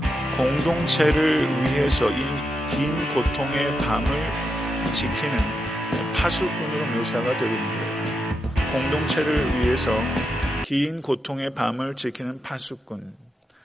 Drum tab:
CC |x---------------|----------------|x---------------|----------------|
HH |--o-o-o-o-o-o-o-|o-o-o-o-o-o-o-o-|--o-o-o-o-o-o-o-|----------------|
SD |----o-------o---|----o-------o---|-o--o-------o---|------------o---|
T2 |----------------|----------------|----------------|--------------o-|
FT |----------------|----------------|----------------|---------------o|
BD |o-------o-----o-|--------o-----o-|--------o-----o-|----------------|

CC |x---------------|
HH |----o---o---o---|
SD |----o-------o---|
T2 |----------------|
FT |----------------|
BD |o-----ooo-----o-|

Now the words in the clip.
공동체를 위해서 이 긴 고통의 밤을 지키는 파수꾼으로 묘사가 되고 있는 거예요. 공동체를 위해서 긴 고통의 밤을 지키는 파수꾼.